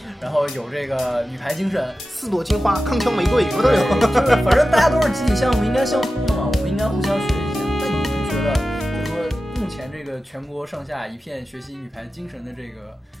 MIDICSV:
0, 0, Header, 1, 5, 480
1, 0, Start_track
1, 0, Tempo, 504202
1, 463, Time_signature, 4, 2, 24, 8
1, 11608, End_track
2, 0, Start_track
2, 0, Title_t, "Tenor saxophone"
2, 0, Program_c, 0, 66
2, 2870, Note_on_c, 0, 68, 99
2, 3313, Note_off_c, 0, 68, 0
2, 3354, Note_on_c, 0, 68, 101
2, 4030, Note_off_c, 0, 68, 0
2, 4084, Note_on_c, 0, 63, 86
2, 4187, Note_off_c, 0, 63, 0
2, 4320, Note_on_c, 0, 59, 86
2, 4758, Note_off_c, 0, 59, 0
2, 4809, Note_on_c, 0, 61, 80
2, 5020, Note_off_c, 0, 61, 0
2, 5043, Note_on_c, 0, 59, 77
2, 5955, Note_off_c, 0, 59, 0
2, 6718, Note_on_c, 0, 68, 102
2, 7157, Note_off_c, 0, 68, 0
2, 7188, Note_on_c, 0, 68, 97
2, 7901, Note_on_c, 0, 63, 87
2, 7915, Note_off_c, 0, 68, 0
2, 8140, Note_on_c, 0, 65, 98
2, 8154, Note_off_c, 0, 63, 0
2, 8385, Note_on_c, 0, 63, 92
2, 8399, Note_off_c, 0, 65, 0
2, 8864, Note_off_c, 0, 63, 0
2, 8868, Note_on_c, 0, 68, 84
2, 9787, Note_off_c, 0, 68, 0
2, 11608, End_track
3, 0, Start_track
3, 0, Title_t, "FM electric piano"
3, 0, Program_c, 1, 5
3, 2377, Note_on_c, 1, 61, 75
3, 2380, Note_on_c, 1, 63, 70
3, 2383, Note_on_c, 1, 49, 66
3, 2385, Note_on_c, 1, 68, 70
3, 2387, Note_on_c, 1, 75, 85
3, 2538, Control_c, 1, 64, 127
3, 2652, Note_off_c, 1, 61, 0
3, 2653, Note_off_c, 1, 63, 0
3, 2656, Note_off_c, 1, 68, 0
3, 2657, Note_off_c, 1, 75, 0
3, 2735, Note_on_c, 1, 61, 70
3, 2740, Note_on_c, 1, 63, 63
3, 2741, Note_on_c, 1, 68, 59
3, 2747, Note_on_c, 1, 75, 73
3, 3011, Note_off_c, 1, 61, 0
3, 3013, Note_off_c, 1, 63, 0
3, 3014, Note_off_c, 1, 68, 0
3, 3017, Note_off_c, 1, 75, 0
3, 3065, Note_off_c, 1, 49, 0
3, 3096, Note_on_c, 1, 61, 64
3, 3101, Note_on_c, 1, 63, 60
3, 3106, Note_on_c, 1, 68, 63
3, 3108, Note_on_c, 1, 75, 69
3, 3280, Note_off_c, 1, 61, 0
3, 3283, Note_off_c, 1, 63, 0
3, 3286, Note_off_c, 1, 68, 0
3, 3286, Note_off_c, 1, 75, 0
3, 3336, Note_on_c, 1, 61, 68
3, 3340, Note_on_c, 1, 63, 62
3, 3346, Note_on_c, 1, 68, 63
3, 3349, Note_on_c, 1, 75, 72
3, 3611, Note_off_c, 1, 61, 0
3, 3613, Note_off_c, 1, 63, 0
3, 3616, Note_off_c, 1, 68, 0
3, 3618, Note_off_c, 1, 75, 0
3, 3695, Note_on_c, 1, 61, 66
3, 3700, Note_on_c, 1, 63, 55
3, 3704, Note_on_c, 1, 68, 59
3, 3708, Note_on_c, 1, 71, 69
3, 3971, Note_off_c, 1, 61, 0
3, 3973, Note_off_c, 1, 63, 0
3, 3975, Note_off_c, 1, 68, 0
3, 3977, Note_off_c, 1, 71, 0
3, 4058, Note_on_c, 1, 59, 75
3, 4062, Note_on_c, 1, 47, 60
3, 4062, Note_on_c, 1, 63, 70
3, 4065, Note_on_c, 1, 66, 68
3, 4068, Note_on_c, 1, 75, 78
3, 4075, Control_c, 1, 64, 0
3, 4245, Control_c, 1, 64, 127
3, 4540, Note_off_c, 1, 59, 0
3, 4542, Note_off_c, 1, 63, 0
3, 4544, Note_off_c, 1, 66, 0
3, 4545, Note_off_c, 1, 75, 0
3, 4659, Note_on_c, 1, 59, 65
3, 4661, Note_on_c, 1, 63, 63
3, 4667, Note_on_c, 1, 66, 61
3, 4671, Note_on_c, 1, 75, 79
3, 4745, Note_off_c, 1, 47, 0
3, 4933, Note_off_c, 1, 59, 0
3, 4934, Note_off_c, 1, 63, 0
3, 4937, Note_off_c, 1, 66, 0
3, 4939, Note_off_c, 1, 75, 0
3, 5021, Note_on_c, 1, 59, 67
3, 5026, Note_on_c, 1, 63, 65
3, 5030, Note_on_c, 1, 66, 63
3, 5035, Note_on_c, 1, 75, 74
3, 5203, Note_off_c, 1, 59, 0
3, 5206, Note_off_c, 1, 63, 0
3, 5208, Note_off_c, 1, 66, 0
3, 5210, Note_off_c, 1, 75, 0
3, 5259, Note_on_c, 1, 59, 68
3, 5264, Note_on_c, 1, 63, 67
3, 5268, Note_on_c, 1, 66, 64
3, 5272, Note_on_c, 1, 75, 76
3, 5533, Note_off_c, 1, 59, 0
3, 5535, Note_off_c, 1, 63, 0
3, 5538, Note_off_c, 1, 66, 0
3, 5539, Note_off_c, 1, 75, 0
3, 5623, Note_on_c, 1, 59, 75
3, 5626, Note_on_c, 1, 63, 71
3, 5629, Note_on_c, 1, 66, 70
3, 5632, Note_on_c, 1, 75, 86
3, 5895, Note_off_c, 1, 59, 0
3, 5896, Note_off_c, 1, 63, 0
3, 5898, Note_off_c, 1, 66, 0
3, 5899, Note_off_c, 1, 75, 0
3, 5982, Note_on_c, 1, 56, 89
3, 5983, Note_on_c, 1, 61, 84
3, 5986, Note_on_c, 1, 49, 76
3, 5988, Note_on_c, 1, 63, 85
3, 5991, Note_on_c, 1, 73, 103
3, 5996, Control_c, 1, 64, 0
3, 6137, Control_c, 1, 64, 127
3, 6462, Note_off_c, 1, 56, 0
3, 6463, Note_off_c, 1, 61, 0
3, 6466, Note_off_c, 1, 63, 0
3, 6467, Note_off_c, 1, 73, 0
3, 6577, Note_on_c, 1, 56, 70
3, 6583, Note_on_c, 1, 61, 63
3, 6585, Note_on_c, 1, 63, 61
3, 6590, Note_on_c, 1, 66, 76
3, 6667, Note_off_c, 1, 49, 0
3, 6852, Note_off_c, 1, 56, 0
3, 6855, Note_off_c, 1, 61, 0
3, 6856, Note_off_c, 1, 63, 0
3, 6858, Note_off_c, 1, 66, 0
3, 6936, Note_on_c, 1, 56, 65
3, 6941, Note_on_c, 1, 61, 62
3, 6945, Note_on_c, 1, 63, 63
3, 6950, Note_on_c, 1, 73, 74
3, 7121, Note_off_c, 1, 56, 0
3, 7123, Note_off_c, 1, 61, 0
3, 7125, Note_off_c, 1, 63, 0
3, 7128, Note_off_c, 1, 73, 0
3, 7174, Note_on_c, 1, 56, 71
3, 7182, Note_on_c, 1, 61, 66
3, 7184, Note_on_c, 1, 63, 67
3, 7186, Note_on_c, 1, 66, 73
3, 7451, Note_off_c, 1, 56, 0
3, 7454, Note_off_c, 1, 61, 0
3, 7455, Note_off_c, 1, 63, 0
3, 7456, Note_off_c, 1, 66, 0
3, 7537, Note_on_c, 1, 56, 66
3, 7544, Note_on_c, 1, 61, 63
3, 7546, Note_on_c, 1, 63, 63
3, 7553, Note_on_c, 1, 73, 76
3, 7812, Note_off_c, 1, 56, 0
3, 7815, Note_off_c, 1, 61, 0
3, 7816, Note_off_c, 1, 63, 0
3, 7820, Note_off_c, 1, 73, 0
3, 7902, Note_on_c, 1, 56, 77
3, 7907, Note_on_c, 1, 61, 69
3, 7911, Note_on_c, 1, 63, 70
3, 7914, Note_on_c, 1, 73, 81
3, 8084, Note_off_c, 1, 56, 0
3, 8086, Note_off_c, 1, 61, 0
3, 8088, Note_off_c, 1, 63, 0
3, 8090, Note_off_c, 1, 73, 0
3, 8139, Note_on_c, 1, 56, 69
3, 8144, Note_on_c, 1, 59, 61
3, 8146, Note_on_c, 1, 44, 62
3, 8146, Note_on_c, 1, 63, 62
3, 8149, Note_on_c, 1, 70, 79
3, 8155, Control_c, 1, 64, 0
3, 8325, Control_c, 1, 64, 127
3, 8413, Note_off_c, 1, 56, 0
3, 8415, Note_off_c, 1, 59, 0
3, 8416, Note_off_c, 1, 63, 0
3, 8418, Note_off_c, 1, 70, 0
3, 8492, Note_on_c, 1, 56, 70
3, 8495, Note_on_c, 1, 59, 66
3, 8502, Note_on_c, 1, 63, 66
3, 8504, Note_on_c, 1, 68, 76
3, 8770, Note_off_c, 1, 56, 0
3, 8771, Note_off_c, 1, 59, 0
3, 8774, Note_off_c, 1, 63, 0
3, 8775, Note_off_c, 1, 68, 0
3, 8826, Note_off_c, 1, 44, 0
3, 8855, Note_on_c, 1, 56, 69
3, 8859, Note_on_c, 1, 59, 64
3, 8863, Note_on_c, 1, 63, 62
3, 8866, Note_on_c, 1, 70, 71
3, 9040, Note_off_c, 1, 56, 0
3, 9042, Note_off_c, 1, 59, 0
3, 9044, Note_off_c, 1, 63, 0
3, 9046, Note_off_c, 1, 70, 0
3, 9095, Note_on_c, 1, 56, 67
3, 9098, Note_on_c, 1, 59, 63
3, 9101, Note_on_c, 1, 63, 64
3, 9105, Note_on_c, 1, 70, 73
3, 9371, Note_off_c, 1, 56, 0
3, 9372, Note_off_c, 1, 59, 0
3, 9374, Note_off_c, 1, 63, 0
3, 9376, Note_off_c, 1, 70, 0
3, 9455, Note_on_c, 1, 56, 77
3, 9459, Note_on_c, 1, 59, 68
3, 9461, Note_on_c, 1, 63, 66
3, 9468, Note_on_c, 1, 73, 86
3, 9731, Note_off_c, 1, 56, 0
3, 9733, Note_off_c, 1, 59, 0
3, 9734, Note_off_c, 1, 63, 0
3, 9737, Note_off_c, 1, 73, 0
3, 9814, Note_on_c, 1, 56, 79
3, 9818, Note_on_c, 1, 59, 73
3, 9822, Note_on_c, 1, 63, 76
3, 9826, Note_on_c, 1, 68, 92
3, 10000, Note_off_c, 1, 56, 0
3, 10002, Note_off_c, 1, 59, 0
3, 10004, Note_off_c, 1, 63, 0
3, 10006, Note_off_c, 1, 68, 0
3, 10075, Control_c, 1, 64, 0
3, 11608, End_track
4, 0, Start_track
4, 0, Title_t, "Fretless electric bass"
4, 0, Program_c, 2, 35
4, 2383, Note_on_c, 2, 37, 87
4, 2563, Note_off_c, 2, 37, 0
4, 2623, Note_on_c, 2, 37, 90
4, 2893, Note_off_c, 2, 37, 0
4, 3100, Note_on_c, 2, 39, 85
4, 3281, Note_off_c, 2, 39, 0
4, 3461, Note_on_c, 2, 37, 86
4, 3551, Note_off_c, 2, 37, 0
4, 3701, Note_on_c, 2, 39, 77
4, 3792, Note_off_c, 2, 39, 0
4, 3819, Note_on_c, 2, 37, 83
4, 4000, Note_off_c, 2, 37, 0
4, 4061, Note_on_c, 2, 35, 90
4, 4242, Note_off_c, 2, 35, 0
4, 4298, Note_on_c, 2, 35, 90
4, 4480, Note_off_c, 2, 35, 0
4, 4543, Note_on_c, 2, 35, 86
4, 4813, Note_off_c, 2, 35, 0
4, 5022, Note_on_c, 2, 34, 84
4, 5202, Note_off_c, 2, 34, 0
4, 5260, Note_on_c, 2, 35, 86
4, 5441, Note_off_c, 2, 35, 0
4, 5867, Note_on_c, 2, 35, 86
4, 5955, Note_off_c, 2, 35, 0
4, 5982, Note_on_c, 2, 37, 88
4, 6073, Note_off_c, 2, 37, 0
4, 6103, Note_on_c, 2, 38, 84
4, 6193, Note_off_c, 2, 38, 0
4, 6222, Note_on_c, 2, 37, 94
4, 6402, Note_off_c, 2, 37, 0
4, 6462, Note_on_c, 2, 37, 99
4, 6733, Note_off_c, 2, 37, 0
4, 6944, Note_on_c, 2, 39, 77
4, 7124, Note_off_c, 2, 39, 0
4, 7305, Note_on_c, 2, 37, 88
4, 7394, Note_off_c, 2, 37, 0
4, 7543, Note_on_c, 2, 39, 79
4, 7633, Note_off_c, 2, 39, 0
4, 7662, Note_on_c, 2, 37, 86
4, 7842, Note_off_c, 2, 37, 0
4, 7905, Note_on_c, 2, 33, 86
4, 8084, Note_off_c, 2, 33, 0
4, 8142, Note_on_c, 2, 32, 98
4, 8322, Note_off_c, 2, 32, 0
4, 8386, Note_on_c, 2, 32, 95
4, 8655, Note_off_c, 2, 32, 0
4, 8862, Note_on_c, 2, 34, 78
4, 9042, Note_off_c, 2, 34, 0
4, 9099, Note_on_c, 2, 32, 96
4, 9280, Note_off_c, 2, 32, 0
4, 9579, Note_on_c, 2, 34, 83
4, 9761, Note_off_c, 2, 34, 0
4, 9820, Note_on_c, 2, 33, 81
4, 9911, Note_off_c, 2, 33, 0
4, 11608, End_track
5, 0, Start_track
5, 0, Title_t, "Drums"
5, 460, Note_on_c, 9, 42, 55
5, 555, Note_off_c, 9, 42, 0
5, 941, Note_on_c, 9, 42, 53
5, 1036, Note_off_c, 9, 42, 0
5, 1424, Note_on_c, 9, 42, 52
5, 1520, Note_off_c, 9, 42, 0
5, 1903, Note_on_c, 9, 42, 54
5, 1998, Note_off_c, 9, 42, 0
5, 2382, Note_on_c, 9, 42, 88
5, 2383, Note_on_c, 9, 36, 108
5, 2477, Note_off_c, 9, 42, 0
5, 2478, Note_off_c, 9, 36, 0
5, 2622, Note_on_c, 9, 42, 81
5, 2717, Note_off_c, 9, 42, 0
5, 2859, Note_on_c, 9, 37, 109
5, 2859, Note_on_c, 9, 42, 79
5, 2954, Note_off_c, 9, 37, 0
5, 2954, Note_off_c, 9, 42, 0
5, 3097, Note_on_c, 9, 42, 62
5, 3100, Note_on_c, 9, 36, 78
5, 3193, Note_off_c, 9, 42, 0
5, 3195, Note_off_c, 9, 36, 0
5, 3339, Note_on_c, 9, 42, 91
5, 3434, Note_off_c, 9, 42, 0
5, 3579, Note_on_c, 9, 42, 70
5, 3674, Note_off_c, 9, 42, 0
5, 3819, Note_on_c, 9, 42, 79
5, 3820, Note_on_c, 9, 37, 101
5, 3914, Note_off_c, 9, 42, 0
5, 3915, Note_off_c, 9, 37, 0
5, 4054, Note_on_c, 9, 42, 69
5, 4149, Note_off_c, 9, 42, 0
5, 4296, Note_on_c, 9, 42, 88
5, 4299, Note_on_c, 9, 36, 104
5, 4391, Note_off_c, 9, 42, 0
5, 4394, Note_off_c, 9, 36, 0
5, 4541, Note_on_c, 9, 42, 76
5, 4636, Note_off_c, 9, 42, 0
5, 4780, Note_on_c, 9, 37, 103
5, 4780, Note_on_c, 9, 42, 85
5, 4875, Note_off_c, 9, 37, 0
5, 4876, Note_off_c, 9, 42, 0
5, 5023, Note_on_c, 9, 36, 80
5, 5024, Note_on_c, 9, 42, 64
5, 5118, Note_off_c, 9, 36, 0
5, 5119, Note_off_c, 9, 42, 0
5, 5261, Note_on_c, 9, 36, 81
5, 5263, Note_on_c, 9, 42, 92
5, 5356, Note_off_c, 9, 36, 0
5, 5359, Note_off_c, 9, 42, 0
5, 5501, Note_on_c, 9, 42, 71
5, 5597, Note_off_c, 9, 42, 0
5, 5741, Note_on_c, 9, 37, 103
5, 5741, Note_on_c, 9, 42, 80
5, 5836, Note_off_c, 9, 37, 0
5, 5836, Note_off_c, 9, 42, 0
5, 5978, Note_on_c, 9, 42, 68
5, 5982, Note_on_c, 9, 36, 90
5, 6073, Note_off_c, 9, 42, 0
5, 6078, Note_off_c, 9, 36, 0
5, 6221, Note_on_c, 9, 42, 89
5, 6223, Note_on_c, 9, 36, 103
5, 6316, Note_off_c, 9, 42, 0
5, 6318, Note_off_c, 9, 36, 0
5, 6463, Note_on_c, 9, 42, 80
5, 6558, Note_off_c, 9, 42, 0
5, 6702, Note_on_c, 9, 37, 105
5, 6702, Note_on_c, 9, 42, 82
5, 6797, Note_off_c, 9, 37, 0
5, 6798, Note_off_c, 9, 42, 0
5, 6942, Note_on_c, 9, 36, 81
5, 6943, Note_on_c, 9, 42, 62
5, 7037, Note_off_c, 9, 36, 0
5, 7038, Note_off_c, 9, 42, 0
5, 7183, Note_on_c, 9, 42, 93
5, 7279, Note_off_c, 9, 42, 0
5, 7424, Note_on_c, 9, 42, 71
5, 7519, Note_off_c, 9, 42, 0
5, 7660, Note_on_c, 9, 42, 86
5, 7661, Note_on_c, 9, 37, 105
5, 7756, Note_off_c, 9, 37, 0
5, 7756, Note_off_c, 9, 42, 0
5, 7900, Note_on_c, 9, 42, 69
5, 7996, Note_off_c, 9, 42, 0
5, 8141, Note_on_c, 9, 36, 108
5, 8141, Note_on_c, 9, 42, 91
5, 8236, Note_off_c, 9, 36, 0
5, 8237, Note_off_c, 9, 42, 0
5, 8383, Note_on_c, 9, 42, 80
5, 8479, Note_off_c, 9, 42, 0
5, 8622, Note_on_c, 9, 37, 102
5, 8622, Note_on_c, 9, 42, 82
5, 8717, Note_off_c, 9, 37, 0
5, 8717, Note_off_c, 9, 42, 0
5, 8859, Note_on_c, 9, 42, 61
5, 8861, Note_on_c, 9, 36, 79
5, 8954, Note_off_c, 9, 42, 0
5, 8956, Note_off_c, 9, 36, 0
5, 9099, Note_on_c, 9, 36, 81
5, 9101, Note_on_c, 9, 42, 88
5, 9194, Note_off_c, 9, 36, 0
5, 9196, Note_off_c, 9, 42, 0
5, 9339, Note_on_c, 9, 42, 72
5, 9434, Note_off_c, 9, 42, 0
5, 9578, Note_on_c, 9, 42, 85
5, 9579, Note_on_c, 9, 37, 105
5, 9674, Note_off_c, 9, 37, 0
5, 9674, Note_off_c, 9, 42, 0
5, 9820, Note_on_c, 9, 42, 67
5, 9822, Note_on_c, 9, 36, 85
5, 9916, Note_off_c, 9, 42, 0
5, 9917, Note_off_c, 9, 36, 0
5, 11608, End_track
0, 0, End_of_file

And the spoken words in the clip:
然后有这个女排精神，四朵金花、铿锵玫瑰什么都有。就是反正大家都是集体项目，应该相通的嘛，我们应该互相学习一下。那你们觉得，就说目前这个全国上下一片学习女排精神的这个